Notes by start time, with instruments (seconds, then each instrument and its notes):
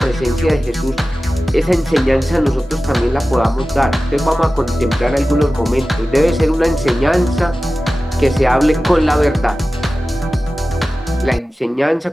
Already playing: analog synth pad B2 B3 E4 E5, ambient pad E4 B4 D5
0.00 kick, snare, clap, closed hi-hat, tambourine
0.14 acid bass E3
0.25 sub bass E1, acid bass E2, open hi-hat, tambourine
0.38 acid bass E2, closed hi-hat
0.50 kick, closed hi-hat, tambourine
0.63 acid bass G2, closed hi-hat
0.74 sub bass E1, acid bass E3, open hi-hat, tambourine
0.87 closed hi-hat
0.98 acid bass E3, kick, snare, clap, closed hi-hat, tambourine
1.12 acid bass E2, snare
1.23 sub bass B1, acid bass E2, open hi-hat, tambourine
1.37 closed hi-hat
1.48 acid bass G2, kick, closed hi-hat, tambourine
1.61 acid bass E3, closed hi-hat
1.73 sub bass E1, kick, open hi-hat, tambourine
1.86 acid bass E3, snare, closed hi-hat
1.96 acid bass E2, kick, snare, clap, closed hi-hat, tambourine
2.10 acid bass E2
2.22 sub bass E1, open hi-hat, tambourine
2.35 acid bass G2, closed hi-hat
2.46 acid bass E3, kick, closed hi-hat, tambourine
2.59 closed hi-hat
2.71 sub bass E1, acid bass E3, open hi-hat, tambourine
2.84 acid bass E2, open hi-hat
2.95 acid bass E2, kick, snare, clap, closed hi-hat, tambourine
3.20 sub bass B1, acid bass G2, open hi-hat, tambourine
3.33 acid bass E3, closed hi-hat
3.45 kick, closed hi-hat, tambourine
3.58 acid bass E3, snare
3.69 sub bass E1, acid bass E2, open hi-hat, tambourine
3.82 acid bass E2, closed hi-hat
3.94 kick, snare, clap, closed hi-hat, tambourine
4.07 acid bass G2
4.18 sub bass E1, acid bass E3, open hi-hat, tambourine
4.31 closed hi-hat
4.43 acid bass E3, kick, closed hi-hat, tambourine
4.56 acid bass E2, closed hi-hat
4.68 sub bass E1, acid bass E2, open hi-hat, tambourine
4.81 closed hi-hat
4.92 acid bass G2, kick, snare, clap, closed hi-hat, tambourine
5.05 acid bass E3, snare
5.17 sub bass B1, open hi-hat, tambourine
5.30 acid bass E3, closed hi-hat
5.41 acid bass E2, kick, closed hi-hat, tambourine
5.54 acid bass E2, closed hi-hat
5.65 sub bass E1, kick, open hi-hat, tambourine
5.79 acid bass G2, snare, closed hi-hat
5.90 acid bass E3, kick, snare, clap, closed hi-hat, tambourine
6.15 sub bass E1, acid bass E3, open hi-hat, tambourine
6.28 acid bass E2, closed hi-hat
6.40 acid bass E2, kick, closed hi-hat, tambourine
6.54 closed hi-hat
6.64 sub bass E1, acid bass D2, open hi-hat, tambourine
6.78 acid bass E3, open hi-hat
6.89 kick, snare, clap, closed hi-hat, tambourine
7.02 acid bass E2
7.14 sub bass B1, acid bass E3, open hi-hat, tambourine
7.27 acid bass E2, closed hi-hat
7.38 analog synth pad G5, kick, closed hi-hat, tambourine
7.51 acid bass G2, snare
7.62 sub bass E1, acid bass E3, open hi-hat, tambourine
7.76 closed hi-hat
7.87 acid bass E3, kick, snare, clap, closed hi-hat, tambourine
8.00 acid bass E2
8.11 sub bass E1, acid bass E2, open hi-hat, tambourine
8.25 closed hi-hat
8.36 acid bass G2, kick, closed hi-hat, tambourine
8.49 acid bass E3, closed hi-hat
8.61 sub bass E1, open hi-hat, tambourine
8.74 acid bass E3, closed hi-hat
8.85 acid bass E2, kick, snare, clap, closed hi-hat, tambourine
8.99 acid bass E2, snare
9.10 sub bass B1, open hi-hat, tambourine
9.23 acid bass G2, closed hi-hat
9.35 acid bass E3, kick, closed hi-hat, tambourine
9.48 closed hi-hat
9.59 sub bass E1, acid bass E3, kick, open hi-hat, tambourine
9.72 acid bass E2, snare, closed hi-hat
9.84 acid bass E2, kick, snare, clap, closed hi-hat, tambourine
10.09 sub bass E1, acid bass G2, open hi-hat, tambourine
10.22 acid bass E3, closed hi-hat
10.33 kick, closed hi-hat, tambourine
10.46 acid bass E3, closed hi-hat
10.58 sub bass E1, acid bass E2, open hi-hat, tambourine
10.71 acid bass E2, open hi-hat
10.82 kick, snare, clap, closed hi-hat, tambourine
10.96 acid bass G2
11.07 sub bass B1, acid bass E3, open hi-hat, tambourine
11.20 closed hi-hat
11.32 acid bass E3, kick, closed hi-hat, tambourine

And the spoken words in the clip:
presencia de Jesús esa enseñanza nosotros también la podamos dar. Entonces vamos a contemplar algunos momentos. Debe ser una enseñanza que se hable con la verdad. La enseñanza